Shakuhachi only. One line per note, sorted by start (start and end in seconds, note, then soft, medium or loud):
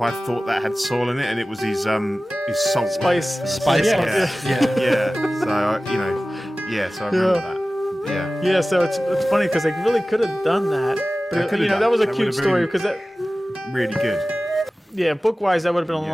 0.00 0.12 G#4 medium
0.11 1.23 G4 medium
1.59 2.34 G4 medium
2.32 2.96 D5 medium
2.96 3.06 D5 medium
3.05 3.42 C5 medium
3.41 3.58 D5 medium
3.59 4.09 D5 medium
4.49 5.18 C5 loud
5.16 5.89 D#4 medium
5.88 6.26 G4 medium
6.24 6.41 D#4 medium
6.42 6.94 D#4 medium
7.27 7.37 G#4 medium
7.36 8.13 G4 medium
8.11 8.84 D5 medium
8.83 9.55 C5 medium
9.53 10.24 G5 medium
10.25 11.00 G4 medium
10.99 11.43 D5 medium
11.71 12.77 G4 medium
13.17 13.69 G4 medium
13.76 13.92 C5 medium
13.94 14.50 D5 medium
14.48 14.64 D#5 loud